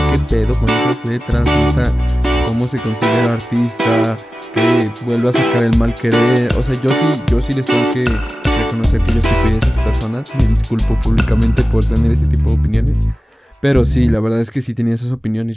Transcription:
0.00 0.21 D2 loud
0.00 0.13 D4 medium
0.00 0.14 F#4 medium
0.00 0.14 A4 loud
0.00 0.14 D5 loud
0.15 cabasa medium
0.29 0.65 A1 medium
0.29 cabasa medium
0.53 cabasa soft
0.67 0.91 D4 medium
0.67 0.91 F#4 medium
0.67 0.91 A4 medium
0.67 0.91 D5 medium
0.67 cabasa medium
0.91 muted clean electric guitar stroke soft
0.91 cabasa medium
1.06 cabasa medium
1.31 1.45 C#2 medium
1.31 cabasa medium
1.46 1.81 D2 medium
1.46 1.69 D4 medium
1.46 1.69 F#4 medium
1.46 1.69 A4 medium
1.46 1.69 D5 loud
1.46 cabasa soft
1.69 cabasa medium
1.84 2.41 B1 loud
1.84 cabasa medium
2.08 cabasa medium
2.24 2.47 D4 medium
2.24 2.47 F#4 medium
2.24 2.47 A4 medium
2.24 2.47 D5 loud
2.24 cabasa soft
2.47 cabasa medium
2.63 cabasa medium
2.86 cabasa medium
3.01 3.24 E4 medium
3.01 3.25 G4 loud
3.01 3.25 B4 loud
3.01 3.25 E5 loud
3.01 cabasa medium
3.25 cabasa medium
3.40 cabasa medium
3.64 cabasa soft
3.79 4.02 E4 medium
3.79 4.02 G4 medium
3.79 4.02 B4 medium
3.79 4.02 E5 medium
3.79 cabasa medium
4.03 muted clean electric guitar stroke soft
4.03 cabasa medium
4.18 cabasa medium
4.42 cabasa medium
4.56 4.79 E4 medium
4.56 4.80 G4 medium
4.56 4.80 B4 medium
4.56 4.80 E5 medium
4.56 cabasa medium
4.80 muted clean electric guitar stroke soft
4.80 cabasa medium
4.96 cabasa medium
5.18 cabasa medium
5.34 5.57 E4 medium
5.34 5.58 G4 medium
5.34 5.58 B4 medium
5.34 5.58 E5 loud
5.34 cabasa medium
5.58 cabasa medium
5.73 kick medium
5.73 closed hi-hat medium
5.73 cabasa medium
5.97 cabasa medium
6.12 6.35 D4 medium
6.12 6.35 F#4 medium
6.12 6.36 A4 medium
6.12 6.36 D5 medium
6.12 closed hi-hat medium
6.12 cabasa medium
6.36 closed hi-hat soft
6.36 cabasa medium
6.50 kick loud
6.50 cross-stick loud
6.50 closed hi-hat medium
6.50 cabasa medium
6.75 closed hi-hat soft
6.75 cabasa soft
6.88 7.13 D4 medium
6.88 7.13 F#4 medium
6.88 7.13 A4 medium
6.88 7.13 D5 medium
6.88 closed hi-hat medium
6.88 cabasa medium
7.13 muted clean electric guitar stroke soft
7.13 cabasa medium
7.28 kick loud
7.28 closed hi-hat medium
7.28 cabasa medium
7.51 closed hi-hat medium
7.51 cabasa medium
7.67 7.91 D4 medium
7.67 7.91 F#4 medium
7.67 7.92 A4 loud
7.67 7.91 D5 medium
7.67 closed hi-hat medium
7.67 cabasa medium
7.90 muted clean electric guitar stroke medium
7.90 closed hi-hat medium
7.90 cabasa medium
8.06 kick loud
8.06 cross-stick loud
8.06 closed hi-hat medium
8.06 cabasa medium
8.29 closed hi-hat medium
8.29 cabasa medium
8.44 8.69 D4 medium
8.44 8.69 F#4 medium
8.44 8.69 A4 loud
8.44 8.69 D5 medium
8.44 kick medium
8.44 cross-stick medium
8.44 open hi-hat medium
8.44 cabasa soft
8.69 cabasa medium
8.84 9.54 E1 loud
8.84 kick loud
8.84 closed hi-hat medium
8.84 cabasa medium
9.08 cross-stick medium
9.08 cabasa medium
9.23 9.46 E4 medium
9.23 9.47 G4 medium
9.23 9.47 B4 medium
9.23 9.47 E5 loud
9.23 closed hi-hat medium
9.23 cabasa medium
9.47 closed hi-hat medium
9.47 cabasa medium
9.61 9.97 B1 medium
9.61 kick loud
9.61 cross-stick loud
9.61 closed hi-hat medium
9.61 cabasa medium
9.86 closed hi-hat soft
9.86 cabasa soft
10.01 closed hi-hat medium
10.01 cabasa medium
10.26 cabasa medium
10.40 10.61 A1 medium
10.40 kick loud
10.40 closed hi-hat medium
10.40 cabasa medium
10.64 closed hi-hat medium
10.64 cabasa medium
10.79 11.01 G1 medium
10.79 closed hi-hat medium
10.79 cabasa soft
11.03 11.17 G1 medium
11.03 closed hi-hat medium
11.03 cabasa medium
11.18 11.53 B1 loud
11.18 kick loud
11.18 cross-stick loud
11.18 closed hi-hat loud
11.18 cabasa medium
11.42 closed hi-hat medium
11.42 cabasa medium
11.57 11.92 A1 medium
11.57 cross-stick medium
11.57 closed hi-hat medium
11.57 cabasa soft
11.82 cabasa medium
11.96 12.65 D2 loud
11.96 cabasa medium
12.74 13.08 A1 loud
13.76 13.89 C#2 medium
13.91 14.16 D2 medium

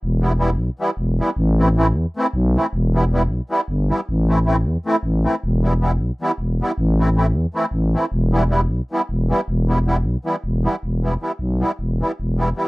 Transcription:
0.03 0.58 E1 loud
0.21 0.32 E3 medium
0.21 0.32 G3 medium
0.21 0.32 B3 medium
0.21 0.33 E4 medium
0.38 0.49 E3 medium
0.38 0.50 G3 medium
0.38 0.50 B3 medium
0.38 0.50 E4 medium
0.57 0.70 B1 medium
0.79 0.90 E3 medium
0.79 0.90 G3 medium
0.79 0.90 B3 medium
0.79 0.91 E4 medium
0.97 1.21 E1 medium
1.19 1.30 E3 medium
1.19 1.30 G3 medium
1.19 1.30 B3 medium
1.19 1.30 E4 medium
1.37 1.95 A1 loud
1.58 1.68 E3 medium
1.58 1.68 A3 medium
1.58 1.69 C4 medium
1.58 1.69 E4 medium
1.76 1.86 E3 medium
1.76 1.87 A3 medium
1.76 1.87 C4 medium
1.76 1.87 E4 medium
1.93 2.06 E2 medium
2.16 2.26 E3 medium
2.16 2.26 A3 medium
2.16 2.27 C4 medium
2.16 2.27 E4 medium
2.33 2.57 B1 loud
2.56 2.66 E3 medium
2.56 2.66 A3 medium
2.56 2.66 C4 medium
2.56 2.67 E4 medium
2.73 3.30 E1 loud
2.93 3.03 E3 medium
2.93 3.04 G3 medium
2.93 3.04 B3 medium
2.93 3.05 E4 medium
3.12 3.22 E3 medium
3.12 3.22 G3 medium
3.12 3.22 B3 medium
3.12 3.23 E4 medium
3.28 3.41 B1 medium
3.50 3.60 E3 medium
3.50 3.60 G3 medium
3.50 3.61 B3 medium
3.50 3.61 E4 medium
3.68 3.92 G1 medium
3.89 4.00 E3 medium
3.89 4.01 G3 medium
3.89 4.01 B3 medium
3.89 4.01 E4 medium
4.09 4.66 A1 loud
4.27 4.38 E3 medium
4.27 4.38 A3 medium
4.27 4.39 C4 medium
4.27 4.39 E4 medium
4.45 4.56 E3 medium
4.45 4.56 A3 medium
4.45 4.56 C4 medium
4.45 4.56 E4 medium
4.65 4.78 E2 medium
4.85 4.96 E3 medium
4.85 4.96 A3 medium
4.85 4.96 C4 medium
4.85 4.97 E4 medium
5.03 5.27 A1 medium
5.24 5.35 E3 medium
5.24 5.35 A3 medium
5.24 5.35 C4 medium
5.24 5.36 E4 medium
5.44 6.00 E1 loud
5.62 5.73 E3 medium
5.62 5.73 G3 medium
5.62 5.73 B3 medium
5.62 5.74 E4 medium
5.81 5.91 E3 medium
5.81 5.91 G3 medium
5.81 5.91 B3 medium
5.81 5.92 E4 medium
5.99 6.12 B1 medium
6.21 6.31 E3 medium
6.21 6.31 G3 medium
6.21 6.31 B3 medium
6.21 6.32 E4 medium
6.38 6.62 E1 medium
6.61 6.71 E3 medium
6.61 6.71 G3 medium
6.61 6.71 B3 medium
6.61 6.72 E4 medium
6.78 7.35 A1 loud
6.99 7.08 E3 medium
6.99 7.09 A3 medium
6.99 7.09 C4 medium
6.99 7.09 E4 medium
7.16 7.26 E3 medium
7.16 7.26 A3 medium
7.16 7.26 C4 medium
7.16 7.27 E4 medium
7.33 7.46 E2 loud
7.54 7.65 E3 medium
7.54 7.65 A3 medium
7.54 7.66 C4 medium
7.54 7.66 E4 medium
7.71 7.96 A1 medium
7.94 8.05 E3 medium
7.94 8.05 A3 medium
7.94 8.05 C4 medium
7.94 8.06 E4 medium
8.12 8.70 E1 loud
8.32 8.43 E3 medium
8.32 8.43 G3 medium
8.32 8.43 B3 medium
8.32 8.44 E4 medium
8.49 8.60 E3 medium
8.49 8.60 G3 medium
8.49 8.61 B3 medium
8.49 8.61 E4 medium
8.69 8.82 B1 medium
8.91 9.01 E3 medium
8.91 9.01 G3 medium
8.91 9.02 B3 medium
8.91 9.02 E4 medium
9.09 9.33 E1 medium
9.29 9.40 E3 medium
9.29 9.40 G3 medium
9.29 9.41 B3 medium
9.29 9.41 E4 medium
9.48 10.05 E1 loud
9.68 9.78 E3 medium
9.68 9.78 G3 medium
9.68 9.79 B3 medium
9.68 9.79 E4 medium
9.86 9.96 E3 medium
9.86 9.97 G3 medium
9.86 9.97 B3 medium
9.86 9.97 E4 medium
10.04 10.17 B1 medium
10.25 10.35 E3 medium
10.25 10.36 G3 medium
10.25 10.36 B3 medium
10.25 10.36 E4 medium
10.44 10.68 E1 medium
10.64 10.75 E3 medium
10.64 10.75 G3 medium
10.64 10.75 B3 medium
10.64 10.76 E4 medium
10.83 11.17 E1 medium
11.03 11.13 E3 medium
11.03 11.14 G3 medium
11.03 11.14 B3 medium
11.03 11.14 E4 medium
11.21 11.31 E3 medium
11.21 11.32 G3 medium
11.21 11.32 B3 medium
11.21 11.32 E4 medium
11.39 11.63 B1 medium
11.60 11.71 E3 medium
11.60 11.71 G3 medium
11.60 11.71 B3 medium
11.60 11.72 E4 medium
11.79 12.03 E1 medium
12.00 12.11 E3 medium
12.00 12.12 G3 medium
12.00 12.12 B3 medium
12.00 12.12 E4 medium
12.20 12.53 E1 medium
12.37 12.49 E3 medium
12.37 12.48 G3 medium
12.37 12.49 B3 medium
12.37 12.49 E4 medium
12.56 12.67 E3 medium
12.56 12.67 G3 medium
12.56 12.67 B3 medium
12.56 12.68 E4 medium

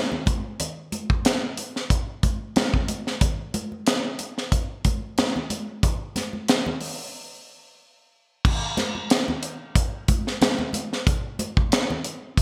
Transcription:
0.12 low conga medium
0.26 kick loud
0.26 closed hi-hat medium
0.26 high conga medium
0.60 closed hi-hat loud
0.60 muted conga soft
0.60 low conga medium
0.92 closed hi-hat medium
0.92 high conga medium
1.10 kick medium
1.10 high conga soft
1.25 snare loud
1.25 closed hi-hat loud
1.25 muted conga soft
1.57 closed hi-hat medium
1.57 muted conga soft
1.76 snare soft
1.90 kick medium
1.90 closed hi-hat medium
2.23 kick medium
2.23 closed hi-hat medium
2.23 high conga medium
2.56 snare loud
2.56 closed hi-hat medium
2.56 muted conga soft
2.56 high conga medium
2.74 kick medium
2.74 low conga medium
2.88 closed hi-hat medium
2.88 muted conga soft
2.88 high conga medium
3.07 snare soft
3.21 kick loud
3.21 closed hi-hat loud
3.21 muted conga soft
3.21 low conga medium
3.54 closed hi-hat medium
3.54 muted conga soft
3.54 high conga medium
3.72 high conga soft
3.87 snare loud
3.87 closed hi-hat loud
3.87 muted conga soft
4.19 closed hi-hat medium
4.19 muted conga soft
4.38 snare soft
4.52 kick medium
4.52 closed hi-hat medium
4.52 muted conga soft
4.85 kick medium
4.85 closed hi-hat medium
4.85 muted conga soft
4.85 high conga medium
5.18 snare loud
5.18 closed hi-hat medium
5.18 muted conga soft
5.18 high conga medium
5.36 low conga medium
5.50 closed hi-hat medium
5.50 high conga medium
5.83 kick loud
5.83 closed hi-hat loud
5.83 low conga medium
6.16 snare soft
6.16 closed hi-hat medium
6.16 muted conga soft
6.16 high conga medium
6.33 high conga soft
6.48 snare medium
6.48 closed hi-hat loud
6.48 muted conga soft
6.66 low conga medium
6.81 open hi-hat medium
6.81 muted conga soft
8.45 kick loud
8.45 crash loud
8.45 muted conga soft
8.45 low conga medium
8.77 snare soft
8.77 closed hi-hat medium
8.77 muted conga soft
8.77 high conga medium
8.95 high conga soft
9.10 snare loud
9.10 closed hi-hat loud
9.28 low conga medium
9.43 closed hi-hat medium
9.75 kick medium
9.75 closed hi-hat medium
9.75 muted conga soft
10.08 kick medium
10.08 closed hi-hat medium
10.08 muted conga soft
10.08 high conga medium
10.27 snare soft
10.41 snare loud
10.41 closed hi-hat medium
10.41 muted conga soft
10.41 high conga medium
10.59 low conga medium
10.73 closed hi-hat medium
10.73 high conga medium
10.93 snare soft
11.07 kick loud
11.07 closed hi-hat loud
11.07 muted conga soft
11.07 low conga medium
11.39 closed hi-hat medium
11.39 muted conga soft
11.39 high conga medium
11.57 kick loud
11.57 high conga soft
11.72 snare loud
11.72 closed hi-hat loud
11.72 muted conga soft
11.90 low conga medium
12.04 closed hi-hat medium
12.04 muted conga soft
12.37 kick medium
12.37 closed hi-hat medium
12.37 muted conga soft

